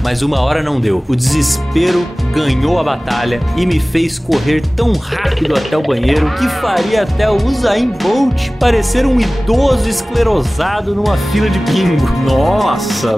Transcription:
0.05 closed hi-hat
0.35 upright bass F1, kick, closed hi-hat
1.26 upright bass C#2, string section C#3 G#3 A#3 F4, kick, closed hi-hat
1.87 snare, closed hi-hat
2.05 muted upright bass stroke
2.17 upright bass A#1, string section C#3 G#3 A#3 F4, kick, closed hi-hat
2.49 upright bass G#1, kick, closed hi-hat
3.10 string section C#3 G#3 A#3 F4, snare, closed hi-hat
3.41 upright bass A#1, string section C#3 G#3 A#3 F4, kick
3.71 upright bass B1, kick, closed hi-hat
4.32 snare, closed hi-hat
4.64 kick, closed hi-hat
4.81 upright bass B1, kick
4.94 closed hi-hat
5.25 upright bass A#1, kick
5.55 snare, closed hi-hat
6.03 upright bass D2
6.15 upright bass D#2, string section D#3 A#3 C#4 F#4, kick, closed hi-hat
6.77 snare, closed hi-hat
6.95 muted upright bass stroke
7.08 upright bass C#2, string section D#3 A#3 C#4 F#4, kick, closed hi-hat
7.39 upright bass A#1, kick, closed hi-hat
8.00 string section D#3 A#3 C#4 F#4, snare, closed hi-hat
8.31 upright bass F1, string section D#3 A#3 C#4 F#4, kick
8.61 upright bass F#1, string section F#3 F4 G#4 A#4, kick, closed hi-hat
8.91 shaker
9.22 snare, closed hi-hat
9.53 string section F#3 F4 G#4 A#4, kick, closed hi-hat, shaker
9.71 upright bass F#1, kick
9.84 closed hi-hat
10.15 upright bass F1, kick, closed hi-hat, shaker
10.45 kick, snare
11.06 upright bass C#2, string section C#3 G#3 A#3 F4, clean electric guitar F3 F4, horn section C#4 F4 A#4, tonewheel organ G#4 C#5 F5 A#5, kick, closed hi-hat, crash, shaker
11.23 shaker
11.36 clean electric guitar A#3 A#4, shaker
11.53 shaker
11.66 snare, closed hi-hat, shaker
11.84 muted upright bass stroke, shaker
11.96 upright bass A#1, string section C#3 G#3 A#3 F4, kick, closed hi-hat, shaker
12.15 shaker
12.28 upright bass G#1, kick, closed hi-hat, shaker
12.45 shaker
12.59 clean electric guitar G#4, shaker
12.61 clean electric guitar G#3, shaker
12.75 shaker
12.89 string section C#3 G#3 A#3 F4, snare, closed hi-hat, shaker
13.07 shaker

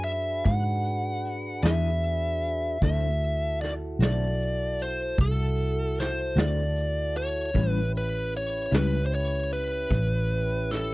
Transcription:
Already playing: fingered electric bass F#2, tonewheel organ D4 F#4 G#4 B4
0.04 lead electric guitar E5, closed hi-hat
0.45 fingered electric bass G#2, lead electric guitar F#5, kick, closed hi-hat
0.85 closed hi-hat
1.25 closed hi-hat
1.63 fingered electric bass E2, clean electric guitar E3 B3 D4 G#4, lead electric guitar E5, snare, closed hi-hat
2.02 closed hi-hat
2.42 closed hi-hat
2.82 fingered electric bass D2, clean electric guitar D3 A3 C4 F#4, tonewheel organ E4 F#4 A4, lead electric guitar E5, kick, closed hi-hat
3.22 closed hi-hat
3.61 lead electric guitar D5, snare, closed hi-hat
3.99 fingered electric bass B1, clean electric guitar D3 A3 C4 F#4, snare, closed hi-hat
4.03 lead electric guitar D5
4.40 closed hi-hat
4.78 lead electric guitar C5, closed hi-hat
5.18 fingered electric bass C2, lead electric guitar A4, kick, closed hi-hat
5.57 closed hi-hat
5.98 lead electric guitar C5, snare, closed hi-hat
6.36 fingered electric bass D2, clean electric guitar D3 A3 C4 F#4, lead electric guitar D5, snare, closed hi-hat
6.76 closed hi-hat
7.16 lead electric guitar C#5, closed hi-hat
7.54 fingered electric bass A1, clean electric guitar A2 G3 C#4 E4, tonewheel organ C#4 E4 G4 B4, kick, closed hi-hat
7.71 lead electric guitar B4
7.95 lead electric guitar B4, closed hi-hat
8.34 lead electric guitar C#5, closed hi-hat
8.71 fingered electric bass C#2, clean electric guitar A2 G3 C#4 E4, lead electric guitar B4, snare, closed hi-hat
9.06 lead electric guitar C5
9.12 lead electric guitar C#5, closed hi-hat
9.51 lead electric guitar B4, closed hi-hat
9.90 fingered electric bass A1, kick, closed hi-hat
10.30 closed hi-hat
10.69 lead electric guitar A4, snare, closed hi-hat

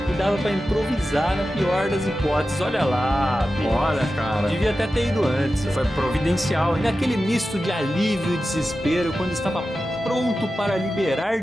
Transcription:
Already playing: lead electric guitar C5
0.05 picked electric bass D2, clean electric guitar D3 F#3 A3 D4, kick, open hi-hat
0.21 clean electric guitar A3 D4
0.25 clean electric guitar F#3
0.36 picked electric bass D2, clean electric guitar D3 F#3 A3 D4, lead electric guitar D5, snare, open hi-hat
0.52 clean electric guitar F#3 A3 D4
0.68 picked electric bass D2, kick, open hi-hat
0.82 clean electric guitar F#3 A3 D4, muted clean electric guitar stroke
0.98 picked electric bass A2, lead electric guitar D5, kick, open hi-hat
1.10 clean electric guitar F#3 A3 D4
1.26 picked electric bass D2, clean electric guitar D3 F#3 A3 D4, kick, open hi-hat
1.43 clean electric guitar F#3 A3 D4, muted clean electric guitar stroke, snare
1.56 picked electric bass D2, clean electric guitar D3 F#3 A3 D4, lead electric guitar B4, snare, open hi-hat
1.87 picked electric bass A1, clean electric guitar D3 F#3 A3 D4, open hi-hat
2.03 clean electric guitar F#3 A3 D4
2.17 picked electric bass G1, clean electric guitar G2 D3 G3 C4 D4, lead electric guitar C5, kick, open hi-hat
2.48 clean electric guitar D3 G3 C4 D4, open hi-hat
2.63 clean electric guitar G3 C4 D4
2.79 picked electric bass G1, clean electric guitar G2 D3 G3 C4 D4, lead electric guitar D5, snare, open hi-hat
2.96 clean electric guitar G3 C4 D4
3.10 picked electric bass G1, muted clean electric guitar stroke, kick, open hi-hat
3.25 clean electric guitar G3 C4 D4, muted clean electric guitar stroke
3.40 picked electric bass G1, lead electric guitar C5, kick, open hi-hat
3.55 clean electric guitar G3 C4 D4
3.70 picked electric bass G1, clean electric guitar D3 G3 C4 D4, kick, open hi-hat
3.86 clean electric guitar G3 C4 D4, muted clean electric guitar stroke
4.00 picked electric bass G1, clean electric guitar G2 D3 G3 C4 D4, lead electric guitar C5, snare, open hi-hat
4.18 snare
4.32 picked electric bass G1, clean electric guitar D3 G3 C4 D4, open hi-hat
4.46 clean electric guitar G3 C4 D4
4.62 picked electric bass G1, clean electric guitar G2 D3 G3 C4 D4, lead electric guitar D5, kick, open hi-hat
4.92 picked electric bass G1, clean electric guitar D3 G3 C4 D4, kick, open hi-hat
5.07 clean electric guitar G3 C4 D4
5.22 picked electric bass G1, clean electric guitar G2 D3 G3 C4 D4, lead electric guitar D5, snare, open hi-hat
5.37 clean electric guitar G3 C4 D4
5.53 picked electric bass G1, muted clean electric guitar stroke, kick, open hi-hat
5.68 clean electric guitar G3 C4 D4, muted clean electric guitar stroke
5.84 picked electric bass D2, lead electric guitar C5, kick, open hi-hat
5.98 clean electric guitar G3 C4 D4
6.14 picked electric bass G1, clean electric guitar D3 G3 C4 D4, kick, open hi-hat
6.28 clean electric guitar G3 C4 D4, muted clean electric guitar stroke
6.43 picked electric bass G1, clean electric guitar G2 D3 G3 C4 D4, snare
6.58 high tom
6.73 picked electric bass B1, clean electric guitar D3 G3 C4, mid tom
6.77 clean electric guitar D4
6.88 clean electric guitar G3 C4 D4, floor tom
7.03 clean electric guitar A2 E3 G3, lead electric guitar A4
7.34 clean electric guitar A2 E3
7.64 clean electric guitar A2 E3, lead electric guitar C5
7.94 clean electric guitar A2 E3 G3
8.24 clean electric guitar A2 E3 G3, lead electric guitar C5
8.54 clean electric guitar A2 E3 C4
8.84 clean electric guitar A2 E3 E4, lead electric guitar D5
9.14 clean electric guitar A2 E3 C4, lead electric guitar C5
9.45 clean electric guitar A2 E3 G3
9.76 clean electric guitar A2 E3, lead electric guitar E5
10.07 clean electric guitar A2 E3
10.36 clean electric guitar A2 E3 G3, lead electric guitar E5
10.67 clean electric guitar A2 E3 G3
10.97 clean electric guitar A2 E3 C4

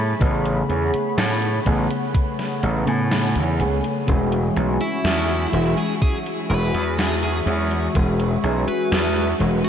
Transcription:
Already playing: slap bass A2, fm electric piano C#3 A3 B3 G#4, ambient pad A3 C#5 G#5 B5
0.20 slap bass A1, fm electric piano C#3 A3 B3 G#4, ambient pad F#5, kick, closed hi-hat
0.45 closed hi-hat
0.69 slap bass E2, clean electric guitar B3 C#4 G#4, closed hi-hat
0.93 muted slap bass stroke, closed hi-hat
1.18 slap bass A2, snare, closed hi-hat
1.42 closed hi-hat
1.65 slap bass A1, fm electric piano C#3 A3 B3 G#4, clean electric guitar B3 C#4 G#4, kick, closed hi-hat
1.90 closed hi-hat
2.15 kick, closed hi-hat
2.39 snare, closed hi-hat
2.63 slap bass A1, clean electric guitar B3 C#4 A4, closed hi-hat
2.86 slap bass A2, fm electric piano C#3 A3 B3 G#5, closed hi-hat
3.11 snare, closed hi-hat
3.35 slap bass E2, closed hi-hat
3.60 slap bass C#2, clean electric guitar B3 C#4 G#4, closed hi-hat
3.84 closed hi-hat
4.07 slap bass E1, fm electric piano E3 G#3 C#4 F#4, ambient pad F#4 E5 G#5 C#6, kick, closed hi-hat
4.32 closed hi-hat
4.56 slap bass B1, clean electric guitar G#3 C#4 F#4, closed hi-hat
4.81 lead electric guitar E4, closed hi-hat
5.04 slap bass E2, snare, closed hi-hat
5.29 closed hi-hat
5.52 slap bass E1, fm electric piano E3 G#3 C#4 F#4, clean electric guitar G#3 C#4 F#4, closed hi-hat
5.77 lead electric guitar G#4, closed hi-hat
6.01 lead electric guitar G#4, kick, closed hi-hat
6.26 closed hi-hat
6.50 slap bass E1, clean electric guitar G#3 C#4 E4, lead electric guitar B4, closed hi-hat
6.74 slap bass E2, closed hi-hat
6.98 lead electric guitar G#4, snare, closed hi-hat
7.23 lead electric guitar G#4, closed hi-hat
7.46 slap bass E2, clean electric guitar G#3 C#4 F#4, closed hi-hat
7.71 closed hi-hat
7.94 slap bass E1, fm electric piano E3 G#3 C#4 F#4, kick, closed hi-hat
8.20 closed hi-hat
8.43 slap bass B1, clean electric guitar G#3 C#4 G#4, closed hi-hat
8.68 lead electric guitar B4, muted slap bass stroke, closed hi-hat
8.92 slap bass E2, snare, closed hi-hat
9.16 closed hi-hat
9.39 slap bass E1, fm electric piano E3 G#3 C#4 F#4, clean electric guitar G#3 C#4 F#4, closed hi-hat
9.64 lead electric guitar F#4, closed hi-hat

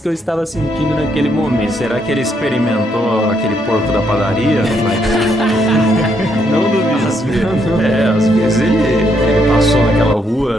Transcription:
0.56 double bass section A1, cello section A2, viola section C4, violin section E4 E5
0.99 violin section D4
1.42 viola section B3, violin section E4 E5
1.83 viola section A3
2.23 viola section D4, violin section E4
2.66 viola section C4
3.06 viola section A3, violin section E5
3.45 viola section D4
3.84 double bass section A1, cello section A2, viola section C4
4.25 viola section B3
4.64 viola section A3, violin section F4 D5
5.06 violin section D5
5.47 violin section E4 E5
5.89 violin section F5
6.34 viola section C4, violin section E4 E5
7.29 double bass section A1, cello section G3, viola section A4, violin section C5 E5
7.74 cello section A3
9.15 cello section D4
10.02 cello section C4

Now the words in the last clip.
que eu estava sentindo naquele momento. Será que ele experimentou aquele porco da padaria, rapaz? Não duvido. Às vezes, é, às vezes ele, ele passou naquela rua,